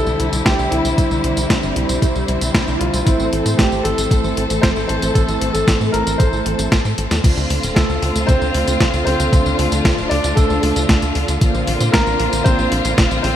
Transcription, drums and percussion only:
0.07 tambourine
0.20 closed hi-hat
0.33 closed hi-hat, tambourine
0.46 kick, snare, closed hi-hat, tambourine
0.59 tambourine
0.72 closed hi-hat
0.85 closed hi-hat, tambourine
0.98 kick, closed hi-hat, tambourine
1.11 tambourine
1.24 closed hi-hat
1.37 closed hi-hat, tambourine
1.50 kick, snare, closed hi-hat, tambourine
1.63 tambourine
1.76 closed hi-hat
1.89 closed hi-hat, tambourine
2.02 kick, closed hi-hat, tambourine
2.15 tambourine
2.28 closed hi-hat
2.41 closed hi-hat, tambourine
2.54 kick, snare, closed hi-hat, tambourine
2.68 tambourine
2.81 closed hi-hat
2.94 closed hi-hat, tambourine
3.07 kick, closed hi-hat, tambourine
3.20 tambourine
3.33 closed hi-hat
3.46 closed hi-hat, tambourine
3.59 kick, snare, closed hi-hat, tambourine
3.72 tambourine
3.85 closed hi-hat
3.98 closed hi-hat, tambourine
4.11 kick, closed hi-hat, tambourine
4.24 tambourine
4.37 closed hi-hat
4.50 closed hi-hat, tambourine
4.63 kick, snare, closed hi-hat, tambourine
4.76 tambourine
4.89 closed hi-hat
5.02 closed hi-hat, tambourine
5.15 kick, closed hi-hat, tambourine
5.29 closed hi-hat, tambourine
5.42 closed hi-hat
5.55 closed hi-hat, tambourine
5.67 kick, snare, closed hi-hat, tambourine
5.81 tambourine
5.94 closed hi-hat
6.07 closed hi-hat, tambourine
6.20 kick, closed hi-hat, tambourine
6.33 tambourine
6.46 closed hi-hat
6.59 closed hi-hat, tambourine
6.72 kick, snare, closed hi-hat, tambourine
6.85 tambourine
6.98 closed hi-hat
7.11 snare, closed hi-hat, tambourine
7.24 kick, closed hi-hat, tambourine, crash
7.37 tambourine
7.50 open hi-hat
7.63 closed hi-hat, tambourine
7.76 kick, snare, closed hi-hat, tambourine
7.90 tambourine
8.02 open hi-hat
8.16 closed hi-hat, tambourine
8.28 kick, closed hi-hat, tambourine
8.42 tambourine
8.54 open hi-hat
8.68 closed hi-hat, tambourine
8.80 kick, snare, closed hi-hat, tambourine
8.94 closed hi-hat, tambourine
9.07 open hi-hat
9.20 closed hi-hat, tambourine
9.33 kick, closed hi-hat, tambourine
9.46 tambourine
9.59 open hi-hat
9.72 closed hi-hat, tambourine
9.85 kick, snare, closed hi-hat, tambourine
9.98 tambourine
10.11 open hi-hat
10.24 closed hi-hat, tambourine
10.37 kick, closed hi-hat, tambourine
10.50 tambourine
10.63 open hi-hat
10.76 closed hi-hat, tambourine
10.89 kick, snare, closed hi-hat, tambourine
11.02 closed hi-hat, tambourine
11.15 open hi-hat
11.28 closed hi-hat, tambourine
11.41 kick, closed hi-hat, tambourine
11.54 tambourine
11.67 open hi-hat
11.80 closed hi-hat, tambourine
11.94 kick, snare, closed hi-hat, tambourine
12.07 tambourine
12.20 open hi-hat
12.33 closed hi-hat, tambourine
12.46 kick, closed hi-hat, tambourine
12.59 tambourine
12.72 open hi-hat
12.85 closed hi-hat, tambourine
12.98 kick, snare, closed hi-hat, tambourine
13.11 closed hi-hat, tambourine
13.24 open hi-hat

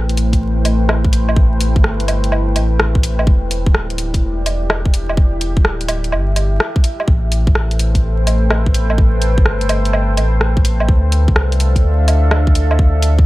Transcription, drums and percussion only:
0.09 closed hi-hat
0.17 closed hi-hat
0.33 kick, closed hi-hat
0.65 closed hi-hat, low woodblock
0.89 cross-stick, low woodblock
1.04 kick
1.13 closed hi-hat
1.29 low woodblock
1.36 kick
1.61 closed hi-hat
1.76 kick
1.84 cross-stick
2.00 closed hi-hat
2.08 closed hi-hat, low woodblock
2.24 closed hi-hat
2.32 low woodblock
2.56 closed hi-hat, low woodblock
2.79 cross-stick
2.95 kick
3.03 closed hi-hat
3.19 low woodblock
3.27 kick
3.51 closed hi-hat
3.66 kick
3.75 cross-stick
3.90 closed hi-hat
3.98 closed hi-hat
4.14 kick, closed hi-hat
4.46 closed hi-hat, low woodblock
4.70 cross-stick, low woodblock
4.85 kick
4.94 closed hi-hat
5.09 low woodblock
5.17 kick
5.41 closed hi-hat
5.57 kick
5.65 cross-stick
5.81 closed hi-hat
5.89 closed hi-hat, low woodblock
6.04 closed hi-hat
6.12 low woodblock
6.36 closed hi-hat, low woodblock
6.60 cross-stick
6.76 kick
6.84 closed hi-hat
7.00 low woodblock
7.08 kick
7.32 closed hi-hat
7.47 kick
7.55 cross-stick
7.71 closed hi-hat
7.79 closed hi-hat
7.95 kick, closed hi-hat
8.27 closed hi-hat, low woodblock
8.50 cross-stick, low woodblock
8.66 kick
8.74 closed hi-hat
8.90 low woodblock
8.98 kick
9.22 closed hi-hat
9.38 kick
9.46 cross-stick
9.61 closed hi-hat
9.69 closed hi-hat, low woodblock
9.85 closed hi-hat
9.93 low woodblock
10.17 closed hi-hat, low woodblock
10.41 cross-stick
10.57 kick
10.65 closed hi-hat
10.80 low woodblock
10.89 kick
11.12 closed hi-hat
11.28 kick
11.36 cross-stick
11.52 closed hi-hat
11.60 closed hi-hat
11.76 kick, closed hi-hat
12.08 closed hi-hat, low woodblock
12.31 cross-stick, low woodblock
12.47 kick
12.55 closed hi-hat
12.71 low woodblock
12.79 kick
13.03 closed hi-hat
13.19 kick

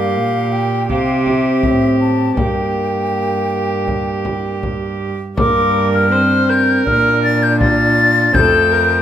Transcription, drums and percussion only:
0.90 frame drum
1.27 frame drum
1.63 frame drum
2.37 frame drum
3.88 frame drum
4.25 frame drum
4.63 frame drum
5.37 frame drum
6.87 frame drum
7.61 frame drum
8.34 frame drum

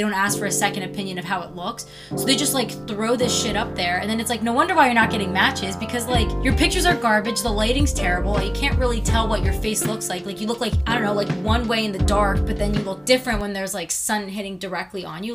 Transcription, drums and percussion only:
6.14 kick, closed hi-hat
6.50 kick, closed hi-hat
6.71 closed hi-hat
6.88 finger snap, snare, closed hi-hat
7.25 closed hi-hat
7.45 closed hi-hat
7.60 closed hi-hat
7.80 kick
7.97 closed hi-hat
8.34 finger snap, snare, closed hi-hat
8.72 kick, closed hi-hat
9.07 kick, closed hi-hat
9.43 kick, closed hi-hat
9.65 closed hi-hat
9.82 finger snap, snare, closed hi-hat
10.18 closed hi-hat
10.38 closed hi-hat
10.54 closed hi-hat
10.72 kick
10.90 closed hi-hat
11.27 finger snap, snare, closed hi-hat
11.48 kick
11.64 closed hi-hat
11.99 kick, closed hi-hat
12.35 kick, closed hi-hat
12.56 closed hi-hat
12.74 finger snap, snare, closed hi-hat
13.10 closed hi-hat
13.30 closed hi-hat

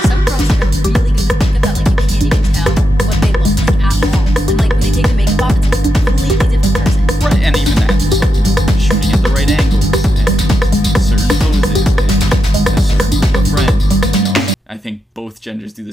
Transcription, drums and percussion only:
0.04 kick, closed hi-hat
0.27 cross-stick, open hi-hat
0.39 snare, closed hi-hat
0.50 kick, snare, closed hi-hat
0.61 cross-stick, snare
0.72 closed hi-hat, open hi-hat
0.84 closed hi-hat
0.95 kick, cross-stick, closed hi-hat
1.07 closed hi-hat
1.17 closed hi-hat, open hi-hat
1.30 cross-stick, closed hi-hat
1.40 kick, snare, closed hi-hat
1.63 cross-stick, snare, closed hi-hat, open hi-hat
1.75 closed hi-hat
1.85 kick, closed hi-hat
1.98 cross-stick, snare
2.08 closed hi-hat, open hi-hat
2.21 closed hi-hat
2.31 kick, cross-stick, snare, closed hi-hat
2.43 snare
2.53 closed hi-hat, open hi-hat
2.66 cross-stick, snare, closed hi-hat
2.76 kick, closed hi-hat
2.99 cross-stick, closed hi-hat, open hi-hat
3.11 snare, closed hi-hat
3.22 kick, snare, closed hi-hat
3.34 cross-stick
3.45 closed hi-hat, open hi-hat
3.57 snare, closed hi-hat
3.67 kick, cross-stick, closed hi-hat
3.90 open hi-hat
4.02 cross-stick, snare, closed hi-hat
4.13 kick, snare, closed hi-hat
4.26 snare
4.36 cross-stick, closed hi-hat, open hi-hat
4.48 closed hi-hat
4.59 kick, closed hi-hat
4.71 cross-stick, closed hi-hat
4.81 closed hi-hat, open hi-hat
4.93 closed hi-hat
5.04 kick, cross-stick, snare, closed hi-hat
5.27 snare, closed hi-hat, open hi-hat
5.39 cross-stick, closed hi-hat
5.49 kick, closed hi-hat
5.63 snare
5.72 cross-stick, closed hi-hat, open hi-hat
5.84 closed hi-hat
5.95 kick, snare, closed hi-hat
6.07 cross-stick, snare
6.18 closed hi-hat, open hi-hat
6.30 snare, closed hi-hat
6.40 kick, cross-stick, closed hi-hat
6.63 closed hi-hat, open hi-hat
6.75 cross-stick, snare, closed hi-hat
6.86 kick, snare, closed hi-hat
7.09 cross-stick, closed hi-hat, open hi-hat
7.21 snare, closed hi-hat
7.31 kick, closed hi-hat, tambourine
7.43 tambourine
7.54 cross-stick, open hi-hat
7.66 snare, closed hi-hat, tambourine
7.76 kick, snare, closed hi-hat, tambourine
7.89 cross-stick, snare, tambourine
8.00 closed hi-hat, open hi-hat
8.12 closed hi-hat, tambourine
8.22 kick, cross-stick, closed hi-hat, tambourine
8.34 closed hi-hat, tambourine
8.45 closed hi-hat, open hi-hat
8.57 cross-stick, closed hi-hat, tambourine
8.68 kick, snare, closed hi-hat, tambourine
8.80 tambourine
8.90 cross-stick, snare, closed hi-hat, open hi-hat
9.02 closed hi-hat, tambourine
9.13 kick, closed hi-hat, tambourine
9.25 cross-stick, snare, tambourine
9.36 closed hi-hat, open hi-hat
9.48 closed hi-hat, tambourine
9.59 kick, cross-stick, snare, closed hi-hat, tambourine
9.70 snare, tambourine
9.81 closed hi-hat, open hi-hat
9.93 cross-stick, snare, closed hi-hat, tambourine
10.04 kick, closed hi-hat, tambourine
10.16 tambourine
10.27 cross-stick, closed hi-hat, open hi-hat
10.38 snare, closed hi-hat, tambourine
10.49 kick, snare, closed hi-hat, tambourine
10.62 cross-stick, tambourine
10.72 closed hi-hat, open hi-hat
10.84 snare, closed hi-hat, tambourine
10.95 kick, cross-stick, closed hi-hat, tambourine
11.07 tambourine
11.18 open hi-hat
11.30 cross-stick, snare, closed hi-hat, tambourine
11.41 kick, snare, closed hi-hat, tambourine
11.52 snare, tambourine
11.63 cross-stick, closed hi-hat, open hi-hat
11.75 closed hi-hat, tambourine
11.86 kick, closed hi-hat, tambourine
11.98 cross-stick, closed hi-hat, tambourine
12.09 snare, closed hi-hat, open hi-hat
12.20 snare, closed hi-hat, tambourine
12.31 kick, cross-stick, snare, closed hi-hat, tambourine
12.44 snare, closed hi-hat, tambourine
12.54 closed hi-hat, open hi-hat
12.66 cross-stick, closed hi-hat, tambourine
12.77 kick, closed hi-hat, open hi-hat, tambourine
12.89 snare, tambourine
13.00 cross-stick, closed hi-hat, open hi-hat
13.12 closed hi-hat, tambourine
13.22 kick, snare, closed hi-hat, tambourine
13.34 cross-stick, snare, tambourine
13.45 closed hi-hat, open hi-hat
13.57 snare, closed hi-hat, tambourine
13.68 kick, cross-stick, closed hi-hat, tambourine
13.80 tambourine
13.90 closed hi-hat, open hi-hat
14.03 cross-stick, snare, closed hi-hat, tambourine
14.13 snare, closed hi-hat, tambourine
14.25 tambourine
14.36 snare, closed hi-hat, open hi-hat
14.48 snare, closed hi-hat, tambourine

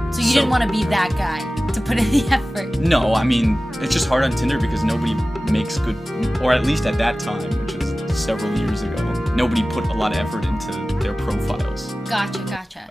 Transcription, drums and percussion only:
0.23 shaker
0.40 shaker
0.52 kick, shaker
0.69 cross-stick
0.82 shaker
0.99 shaker
1.11 kick, shaker
1.40 shaker
1.57 shaker
1.69 kick, cross-stick, shaker
1.98 shaker
2.16 shaker
2.27 kick, shaker
2.57 shaker
2.74 shaker
2.85 kick, shaker
3.03 cross-stick
3.15 shaker
3.32 shaker
3.44 kick, shaker
3.73 shaker
3.91 shaker
4.02 kick, cross-stick, shaker
4.32 shaker
4.49 shaker
4.60 kick, shaker
4.90 shaker
5.07 shaker
5.18 kick, shaker
5.35 cross-stick
5.48 shaker
5.65 shaker
5.77 kick, shaker
6.06 shaker
6.23 shaker
6.35 kick, cross-stick, shaker
6.65 shaker
6.82 shaker
6.93 kick, shaker
7.23 shaker
7.40 shaker
7.51 kick, shaker
7.68 cross-stick
7.81 shaker
7.98 shaker
8.10 kick, shaker
8.39 shaker
8.56 shaker
8.68 kick, cross-stick, shaker
8.98 shaker
9.15 shaker
9.26 kick, shaker
9.56 shaker
9.73 shaker
9.84 kick, shaker
10.01 cross-stick
10.14 shaker
10.31 shaker
10.43 kick, shaker
10.72 shaker
10.89 shaker
11.01 kick, cross-stick, shaker
11.31 shaker
11.48 shaker
11.59 kick, shaker
11.89 shaker
12.06 shaker
12.18 shaker
12.35 cross-stick
12.47 shaker

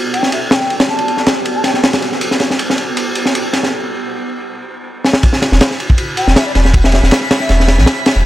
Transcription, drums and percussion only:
0.14 ride
0.23 snare
0.32 ride
0.51 snare, ride
0.61 snare
0.70 ride
0.80 snare, ride
0.89 snare
0.99 ride
1.08 ride
1.17 snare
1.26 snare, ride
1.45 ride
1.64 snare, ride
1.74 snare
1.83 snare, ride
1.93 snare, ride
2.02 snare, ride
2.12 snare
2.21 ride
2.31 snare
2.40 snare, ride
2.50 snare
2.59 ride
2.70 snare
2.78 ride
2.97 ride
3.15 ride
3.26 snare
3.35 ride
3.53 snare, ride
3.63 snare
5.05 snare
5.13 snare
5.23 kick, ride
5.33 snare
5.42 snare, ride
5.52 snare
5.61 snare, ride
5.71 snare
5.80 ride
5.90 kick
5.98 ride
6.17 ride
6.28 snare
6.36 snare, ride
6.55 snare, ride
6.65 snare
6.74 kick, ride
6.84 snare
6.92 snare, ride
7.03 snare
7.11 snare, ride
7.21 snare
7.31 snare, ride
7.40 snare
7.49 snare, ride
7.60 snare
7.68 snare, ride
7.78 snare
7.86 snare, ride
8.06 snare, ride
8.15 snare

